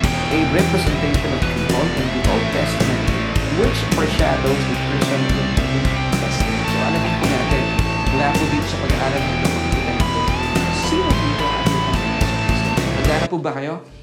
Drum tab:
CC |x-x-x-x-x-x-x-x-|x-x-x-x-x-x-x-x-|x-x-x-x-x-x-x-x-|x-x-x-x-x-x-x-x-|
SD |----o------oo---|----o-------o---|----o-------o---|----o-------o---|
BD |o-----o-o-o-----|o-----o-o-o---o-|------o-o-o---o-|------o-o-o-----|

CC |x-x-x-x-x-x-x-x-|x-x-x-x-x-x-x-x-|
SD |----o------oo---|----o-o----oo---|
BD |o-----o-o-o-----|o-----o-o-o---o-|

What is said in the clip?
a representation of people in the Old Testament which foreshadows a person in the New Testament. So alamin po natin, mula po dito sa pag-aaral na ito, makikita natin sino dito ang ating Panginoong Heso Kristo. So handa na po ba kayo?